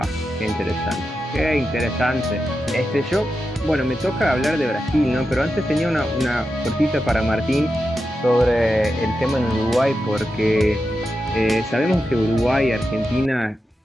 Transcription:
0.02 overdriven electric guitar E2 B2 E3 G#3 B3 E4, picked electric bass E2, string machine B2 G#3 B3 G#4, clean electric guitar E4, soft synth lead B4, synth texture G#5, kick, floor tom, crash, tambourine
0.46 picked electric bass E2, overdriven electric guitar G#3 B3 E4, soft synth lead G#5, tambourine
0.51 overdriven electric guitar E3
0.70 floor tom
0.91 overdriven electric guitar E3 G#3 B3, clean electric guitar C#4, snare, tambourine
0.96 overdriven electric guitar E4
1.35 picked electric bass E2, clean electric guitar D#3, overdriven electric guitar E3 G#3 B3, soft synth lead E5, kick, floor tom
1.79 overdriven electric guitar E2 B2 E3 G#3 B3 E4, picked electric bass E2, clean electric guitar C#4, soft synth lead D#5, floor tom, tambourine
2.22 picked electric bass E2, overdriven electric guitar G#3 B3 E4, clean electric guitar D#4, tambourine
2.28 overdriven electric guitar E3
2.46 soft synth lead C#5, floor tom
2.67 picked electric bass G#2, overdriven electric guitar E3 G#3 B3, clean electric guitar C#4, soft synth lead B4, snare, tambourine
2.71 overdriven electric guitar E4
3.11 picked electric bass G#1, overdriven electric guitar G#3 B3 E4, clean electric guitar D#4, synth texture F#5, tambourine
3.16 overdriven electric guitar E3
3.40 synth texture B5
3.55 picked electric bass A1, overdriven electric guitar A2 E3 G#3 C#4 E4, string machine C#3 G#3 C#4 G#4, clean electric guitar E4, kick, floor tom, tambourine
3.60 soft synth lead C#5
3.67 synth texture C#6
3.99 picked electric bass A1, overdriven electric guitar C#4 E4, tambourine
4.03 overdriven electric guitar G#3, soft synth lead G#5
4.22 floor tom
4.42 overdriven electric guitar E3 G#3 C#4, clean electric guitar C#4, synth texture G#5, snare, tambourine
4.47 overdriven electric guitar E4
4.88 picked electric bass A1, clean electric guitar D#3, overdriven electric guitar G#3 C#4, soft synth lead E5, kick, floor tom
5.32 picked electric bass A1, overdriven electric guitar A2 E3 G#3 C#4 E4, clean electric guitar C#4, kick, floor tom, tambourine
5.36 soft synth lead D#5
5.75 picked electric bass A1, overdriven electric guitar C#4 E4, clean electric guitar D#4, tambourine
5.80 overdriven electric guitar G#3
5.99 soft synth lead C#5, floor tom
6.20 picked electric bass C#2, overdriven electric guitar E3 G#3 C#4, clean electric guitar C#4, snare, tambourine
6.24 overdriven electric guitar E4, soft synth lead D#5
6.64 picked electric bass F#1, overdriven electric guitar C#4 E4, clean electric guitar D#4, tambourine
6.68 overdriven electric guitar G#3
7.08 overdriven electric guitar E2 B2 E3 G#3 B3 E4, picked electric bass E2, string machine B2 E3 G#3 B3, clean electric guitar E4, soft synth lead E5, kick, floor tom, tambourine
7.51 picked electric bass E2, overdriven electric guitar G#3 B3 E4, tambourine
7.56 overdriven electric guitar E3
7.75 floor tom
7.95 overdriven electric guitar E3 G#3 B3, clean electric guitar C#4, snare, tambourine
8.00 overdriven electric guitar E4, soft synth lead G#5
8.39 picked electric bass E2, overdriven electric guitar G#3 B3 E4, clean electric guitar D#4, kick, floor tom
8.44 overdriven electric guitar E3
8.82 overdriven electric guitar E2 B2 E3 G#3 B3 E4, picked electric bass E2, clean electric guitar C#4, floor tom, tambourine
8.87 soft synth lead A5
9.24 overdriven electric guitar E4, soft synth lead C#6
9.28 picked electric bass E2, overdriven electric guitar E3 G#3 B3, clean electric guitar D#4, tambourine
9.32 soft synth lead B5
9.51 floor tom
9.70 picked electric bass G#2, overdriven electric guitar E3 G#3 B3, clean electric guitar C#4, snare, tambourine
9.75 overdriven electric guitar E4
10.15 picked electric bass G#1, overdriven electric guitar G#3 B3 E4, clean electric guitar D#4, tambourine
10.20 overdriven electric guitar E3
10.56 overdriven electric guitar A2, soft synth lead C#5
10.60 picked electric bass A1, string machine C#3 C#4 G#4, overdriven electric guitar E3 G#3 C#4 E4, clean electric guitar E4, soft synth lead B4, kick, floor tom, tambourine
11.03 picked electric bass A1, overdriven electric guitar C#4 E4, soft synth lead G#5, tambourine
11.09 overdriven electric guitar G#3
11.28 floor tom
11.47 overdriven electric guitar E3 G#3 C#4, clean electric guitar C#4, snare, tambourine
11.53 overdriven electric guitar E4
11.92 picked electric bass A1, clean electric guitar D#3, overdriven electric guitar C#4, soft synth lead E5, kick, floor tom
11.97 overdriven electric guitar G#3
12.31 soft synth lead E5
12.36 picked electric bass A1, overdriven electric guitar A2 E3 G#3 C#4, clean electric guitar C#4, soft synth lead D#5, kick, floor tom, tambourine
12.41 overdriven electric guitar E4
12.81 picked electric bass A1, overdriven electric guitar C#4 E4, clean electric guitar D#4, kick, tambourine
12.86 overdriven electric guitar G#3
13.05 floor tom

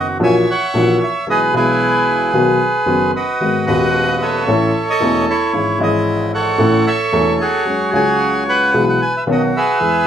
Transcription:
Already playing: upright piano F#1 F#2 D#3 F#3 B3 F#4, bandoneon F#4
0.20 upright piano A#1 A#2 E3 A#3 C#4 F#4, bandoneon C#5 E5 G#5
0.51 bandoneon C#5 F#5
0.74 upright piano A#1 A#2 E3 A#3 C#4 F#4
1.03 bandoneon E5
1.26 upright piano B1 B2 E3 G#3 B3 G#4, bandoneon B4 D#5
1.30 bandoneon G#4
1.53 upright piano B1 B2 E3 G#3 B3 G#4, bandoneon E4 G#4 B4
2.33 upright piano B1 B2 D#3 F#3 B3 F#4
2.86 upright piano F#1 F#2 D#3 F#3 B3 F#4
3.16 bandoneon F#4 B4 D#5
3.40 upright piano G#1 G#2 D#3 G#3 B3 F#4
3.66 upright piano D#1 D#2 D#3 G#3 B3, bandoneon B4 D#5 F#5
3.70 upright piano F#4
4.22 bandoneon A4 C#5 E5
4.48 upright piano A1 A2 E3 A3 C#4 A4
4.90 bandoneon A4 D#5
5.00 upright piano E1 E2 E3 A3 C#4 A4
5.30 bandoneon E4 C#5
5.53 upright piano G#1 G#2 E3 C#4 D#4 G#4
5.80 upright piano G#1 G#2 E3 C#4 G#4 D#5, bandoneon D#5
6.34 bandoneon A4 C#5 F#5
6.58 upright piano A1 A2 E3 A3 C#4 A4
6.87 bandoneon A4 C#5 E5
7.12 upright piano E1 E2 E3 A3 C#4 A4
7.41 bandoneon F#4 G#4 C#5
7.65 upright piano F#2 F#3 G#3 C#4 G#4
7.91 upright piano C#2 C#3 F#3 G#3 C#4, bandoneon G#5
7.95 upright piano G#4, bandoneon C#5
8.49 bandoneon B4 F#5
8.74 upright piano B1 B2 E3 G#3 B3 G#4
8.89 bandoneon F#5
9.02 bandoneon G#5
9.17 bandoneon E5
9.27 upright piano B1 B2 D#3 B3 C#4 F#4
9.31 bandoneon F#4 D#5
9.57 bandoneon G#4 B4 E5
9.80 upright piano E2 E3 G#3 B3 G#4

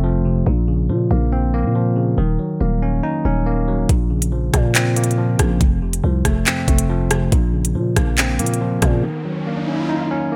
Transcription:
Already playing: 808-style bass F1, tine electric piano F2 C3 F3 A3 C4
0.04 tine electric piano F3
0.25 tine electric piano C3
0.46 808-style bass A#1, tine electric piano A#2
0.68 tine electric piano C#3
0.89 808-style bass A#2, tine electric piano F3
1.11 808-style bass A#1, tine electric piano A#3
1.33 tine electric piano C4
1.54 tine electric piano A#3
1.64 808-style bass A#2
1.75 tine electric piano F3
1.97 tine electric piano C#3
2.18 808-style bass D#1, tine electric piano D#3
2.39 tine electric piano F#3
2.61 808-style bass D#1, tine electric piano A#3
2.82 tine electric piano C#4
3.03 tine electric piano D#4
3.25 808-style bass D#1, tine electric piano C#4
3.46 tine electric piano A#3
3.68 tine electric piano F#3
3.89 808-style bass A#1, tine electric piano A#2, kick, closed hi-hat
4.11 tine electric piano C#3
4.22 closed hi-hat
4.32 tine electric piano F3
4.54 808-style bass A#2, tine electric piano A#3, kick, cross-stick, closed hi-hat
4.75 tine electric piano C4, clap, closed hi-hat
4.96 tine electric piano A#3, closed hi-hat
5.04 closed hi-hat
5.11 closed hi-hat
5.18 tine electric piano F3
5.39 808-style bass A#1, tine electric piano C#3, kick, cross-stick, closed hi-hat
5.61 808-style bass F1, tine electric piano F2, kick, closed hi-hat
5.82 tine electric piano C3
5.93 closed hi-hat
6.04 808-style bass C2, tine electric piano F3
6.25 808-style bass F1, tine electric piano A3, kick, cross-stick, closed hi-hat
6.46 tine electric piano C4, clap, closed hi-hat
6.68 808-style bass F1, tine electric piano A3, kick, closed hi-hat
6.78 closed hi-hat
6.89 tine electric piano F3
7.11 tine electric piano C3, cross-stick, closed hi-hat
7.32 808-style bass A#1, tine electric piano A#2, kick, closed hi-hat, riser
7.54 tine electric piano C#3
7.65 closed hi-hat
7.75 808-style bass A#2, tine electric piano F3
7.96 808-style bass A#1, tine electric piano A#3, kick, cross-stick, closed hi-hat
8.18 tine electric piano C4, clap, closed hi-hat
8.39 808-style bass A#2, tine electric piano A#3, closed hi-hat
8.46 closed hi-hat
8.54 closed hi-hat
8.61 tine electric piano F3
8.82 808-style bass A#2, tine electric piano C#3, kick, cross-stick, closed hi-hat
9.03 tine electric piano D#3
9.25 tine electric piano F#3
9.47 tine electric piano A#3
9.68 tine electric piano C#4
9.89 tine electric piano D#4
10.11 tine electric piano C#4
10.32 tine electric piano A#3

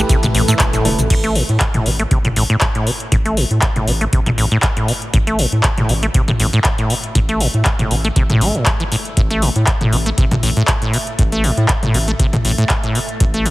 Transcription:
Already playing: analog synth pad A2 E3 E4 B4, synth stab A3 E4 G4, ambient pad A3 A4 E5 A5
0.09 analog synth bass A1, acid bass C3, kick, closed hi-hat, shaker
0.23 acid bass A2, closed hi-hat, mid tom, shaker
0.35 analog synth bass A1, acid bass A2, open hi-hat
0.48 acid bass A2, synth stab A3 E4 A4, closed hi-hat, shaker
0.59 analog synth bass E1, kick, clap, closed hi-hat, shaker
0.73 acid bass A2, closed hi-hat, shaker
0.85 analog synth bass E1, acid bass C3, synth stab A3 E4 A4, open hi-hat, high tom
0.99 analog synth bass A1, closed hi-hat, mid tom, shaker
1.10 analog synth bass A1, acid bass A2, ambient pad A3, kick, closed hi-hat, crash
1.24 acid bass A3, closed hi-hat
1.35 acid bass A2, ambient pad A4, open hi-hat
1.49 analog synth bass A2, closed hi-hat
1.60 kick, clap, closed hi-hat
1.74 acid bass A2, closed hi-hat, mid tom
1.86 analog synth bass A1, acid bass C3, open hi-hat
1.99 acid bass A3, closed hi-hat
2.08 analog synth bass A1, acid bass C3, ambient pad E5, kick, closed hi-hat
2.25 acid bass A2, closed hi-hat, mid tom
2.34 analog synth bass A1, acid bass A2, ambient pad E6, open hi-hat
2.50 acid bass A2, closed hi-hat
2.61 kick, clap, closed hi-hat
2.75 acid bass A2, closed hi-hat
2.87 acid bass C3, open hi-hat
3.00 closed hi-hat
3.12 analog synth bass A1, acid bass A2, kick, closed hi-hat
3.25 acid bass A3, closed hi-hat
3.37 acid bass A2, open hi-hat
3.51 analog synth bass A2, closed hi-hat
3.62 kick, clap, closed hi-hat
3.76 acid bass A2, closed hi-hat, mid tom
3.87 analog synth bass A1, acid bass C3, open hi-hat
4.01 acid bass A3, closed hi-hat
4.13 analog synth bass A1, acid bass C3, kick, closed hi-hat
4.26 acid bass A2, closed hi-hat, mid tom
4.38 analog synth bass A1, acid bass A2, open hi-hat
4.51 acid bass A2, closed hi-hat
4.63 kick, clap, closed hi-hat
4.77 acid bass A2, closed hi-hat
4.88 acid bass C3, open hi-hat
5.02 closed hi-hat
5.14 analog synth bass A1, acid bass A2, kick, closed hi-hat
5.27 acid bass A3, closed hi-hat
5.39 acid bass A2, open hi-hat
5.52 analog synth bass A2, closed hi-hat
5.63 kick, clap, closed hi-hat
5.78 acid bass A2, closed hi-hat, mid tom
5.89 analog synth bass A1, acid bass C3, open hi-hat
6.03 acid bass A3, closed hi-hat
6.14 analog synth bass A1, acid bass C3, kick, closed hi-hat
6.28 acid bass A2, closed hi-hat, mid tom
6.40 analog synth bass A1, acid bass A2, open hi-hat
6.53 acid bass A2, closed hi-hat
6.64 kick, clap, closed hi-hat
6.78 acid bass A2, closed hi-hat
6.90 acid bass C3, open hi-hat
7.04 closed hi-hat
7.15 analog synth bass A1, acid bass A2, kick, closed hi-hat
7.29 acid bass A3, closed hi-hat
7.40 acid bass A2, open hi-hat
7.54 analog synth bass A2
7.65 kick, clap, closed hi-hat
7.79 acid bass A2, closed hi-hat, mid tom
7.91 analog synth bass A1, acid bass C3, open hi-hat
8.04 acid bass A3, closed hi-hat
8.16 analog synth bass A1, acid bass C3, kick, closed hi-hat
8.30 acid bass A2, closed hi-hat, mid tom
8.41 analog synth bass A1, acid bass A3, open hi-hat
8.55 acid bass A2, closed hi-hat
8.66 kick, clap, closed hi-hat
8.80 acid bass E3, closed hi-hat
8.92 acid bass A2, open hi-hat
9.05 closed hi-hat
9.17 analog synth bass A1, acid bass A2, kick, closed hi-hat
9.30 acid bass A3, closed hi-hat
9.42 acid bass A2, open hi-hat
9.56 analog synth bass A2, closed hi-hat
9.67 kick, clap, closed hi-hat
9.81 acid bass A2, closed hi-hat, mid tom
9.93 analog synth bass A1, acid bass C3, open hi-hat
10.06 acid bass A3, closed hi-hat
10.18 analog synth bass A1, acid bass C3, kick, closed hi-hat
10.31 acid bass A2, closed hi-hat, mid tom
10.41 analog synth bass A1, acid bass A2, ambient pad A6, open hi-hat
10.57 acid bass A2, closed hi-hat
10.68 kick, clap, closed hi-hat
10.82 acid bass A2, closed hi-hat
10.93 acid bass C3, open hi-hat
11.07 closed hi-hat
11.19 analog synth bass A1, acid bass A2, kick, closed hi-hat
11.32 acid bass A3, closed hi-hat
11.44 acid bass A2, open hi-hat
11.57 analog synth bass A2, closed hi-hat
11.69 kick, clap, closed hi-hat
11.83 acid bass A2, closed hi-hat, mid tom
11.94 analog synth bass A1, acid bass C3, open hi-hat
12.08 acid bass A3, closed hi-hat
12.19 analog synth bass A1, acid bass C3, kick, closed hi-hat
12.33 acid bass A2, closed hi-hat, mid tom
12.45 analog synth bass A1, acid bass A2, open hi-hat
12.58 acid bass A2, closed hi-hat
12.69 kick, clap, closed hi-hat
12.83 acid bass A2, closed hi-hat
12.95 acid bass C3, open hi-hat
13.09 closed hi-hat
13.20 analog synth bass A1, acid bass A2, kick, closed hi-hat
13.34 acid bass A3, closed hi-hat
13.46 acid bass A2, open hi-hat

